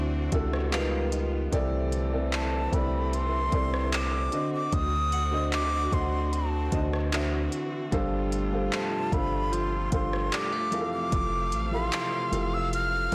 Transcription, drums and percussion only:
0.32 kick loud
0.32 closed hi-hat medium
0.53 cross-stick medium
0.73 clap loud
0.73 closed hi-hat medium
1.12 closed hi-hat medium
1.53 kick loud
1.53 closed hi-hat medium
1.92 closed hi-hat medium
2.33 clap loud
2.33 closed hi-hat medium
2.73 kick loud
2.73 closed hi-hat medium
3.13 closed hi-hat medium
3.52 kick loud
3.52 closed hi-hat medium
3.74 cross-stick medium
3.93 clap loud
3.93 closed hi-hat medium
4.32 closed hi-hat medium
4.73 kick loud
4.73 closed hi-hat medium
5.12 closed hi-hat medium
5.53 clap loud
5.53 closed hi-hat medium
5.92 kick loud
5.92 closed hi-hat medium
6.33 closed hi-hat medium
6.72 kick loud
6.72 closed hi-hat medium
6.93 cross-stick medium
7.13 clap loud
7.13 closed hi-hat medium
7.52 closed hi-hat medium
7.92 kick loud
7.92 closed hi-hat medium
8.32 closed hi-hat medium
8.73 clap loud
8.73 closed hi-hat medium
9.12 kick loud
9.12 closed hi-hat medium
9.53 closed hi-hat medium
9.92 kick loud
9.92 closed hi-hat medium
10.13 cross-stick medium
10.32 clap loud
10.32 closed hi-hat medium
10.72 closed hi-hat medium
11.12 kick loud
11.12 closed hi-hat medium
11.52 closed hi-hat medium
11.93 clap loud
11.93 closed hi-hat medium
12.33 closed hi-hat medium
12.73 closed hi-hat medium

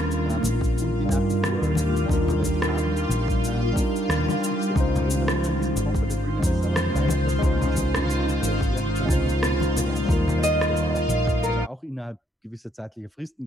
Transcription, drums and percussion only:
0.11 cabasa soft
0.30 cabasa soft
0.43 high conga medium
0.43 cabasa medium
0.61 kick medium
0.61 cabasa soft
0.78 cabasa soft
1.09 kick medium
1.09 cabasa medium
1.30 cabasa soft
1.44 cross-stick medium
1.44 high conga medium
1.44 cabasa soft
1.63 cabasa soft
1.75 high conga medium
1.75 cabasa medium
1.96 cabasa soft
2.09 kick loud
2.09 cabasa soft
2.28 low conga medium
2.28 cabasa soft
2.43 kick medium
2.43 cabasa medium
2.62 cross-stick medium
2.62 cabasa soft
2.78 cabasa soft
2.97 cabasa soft
3.10 high conga medium
3.10 cabasa medium
3.28 kick medium
3.28 cabasa soft
3.44 cabasa soft
3.76 kick loud
3.76 cabasa medium
3.96 cabasa soft
4.10 cross-stick medium
4.10 cabasa soft
4.28 high conga medium
4.28 cabasa soft
4.44 cabasa medium
4.62 cabasa soft
4.76 kick loud
4.76 cabasa soft
4.96 low conga medium
4.96 cabasa soft
5.10 cabasa medium
5.28 cross-stick medium
5.28 cabasa soft
5.44 cabasa soft
5.62 cabasa soft
5.77 high conga medium
5.77 cabasa medium
5.95 kick loud
5.95 cabasa soft
6.10 cabasa soft
6.43 kick loud
6.43 cabasa medium
6.62 cabasa soft
6.76 cross-stick medium
6.76 high conga medium
6.76 cabasa soft
6.96 cabasa soft
7.08 high conga loud
7.08 cabasa medium
7.29 cabasa soft
7.42 kick loud
7.42 cabasa soft
7.61 low conga medium
7.61 cabasa soft
7.76 kick medium
7.76 high conga medium
7.76 cabasa medium
7.95 cross-stick medium
7.95 low conga medium
7.95 cabasa soft
8.10 cabasa soft
8.29 cabasa soft
8.43 high conga medium
8.43 cabasa medium
8.61 kick medium
8.61 cabasa soft
8.77 cabasa soft
8.96 cabasa soft
9.09 kick loud
9.09 cabasa medium
9.29 cabasa soft
9.43 cross-stick medium
9.43 cabasa soft
9.60 high conga medium
9.60 cabasa soft
9.76 low conga medium
9.76 cabasa medium
9.96 cabasa soft
10.09 kick loud
10.09 cabasa soft
10.28 low conga medium
10.28 cabasa soft
10.44 cabasa medium
10.61 cross-stick medium
10.61 cabasa soft
10.77 cabasa soft
10.95 cabasa soft
11.09 high conga medium
11.09 cabasa medium
11.27 kick medium
11.27 cabasa soft
11.44 cabasa soft

